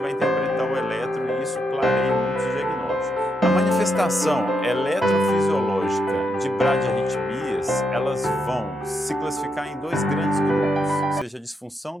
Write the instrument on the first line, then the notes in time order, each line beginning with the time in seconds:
grand piano
Already playing: B1 D4 G4 A4 B4
0.22 A1 C5
0.49 G4
0.76 A4
1.02 G4
1.29 C5
1.56 G4
1.82 C2 C5
2.09 A4
2.36 B4
2.62 A4
2.89 C5
3.16 A4
3.42 F#2 C5
3.69 A4
3.95 B4
4.21 D4 A4
4.48 C5
4.75 A4
5.02 G2 B4
5.28 G4
5.55 A4
5.81 D4 G4
6.07 B4
6.34 G4
6.60 C2 C5
6.87 G4
7.14 A4
7.41 G4
7.68 C2 C5
7.95 G4
8.24 D2 A4
8.52 F#4
8.80 G4
9.09 D4 F#4
9.37 A4
9.65 F#4
9.93 G1 G2
10.08 D3
10.22 D4
10.36 G4
10.49 B4
10.63 D5
10.76 G5
10.89 B5
11.02 G5
11.17 D5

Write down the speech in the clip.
vai interpretar o eletro, e isso clareia muitos diagnósticos. A manifestação eletrofisiológica de bradiarritmias, elas vão se classificar em dois grandes grupos, seja disfunção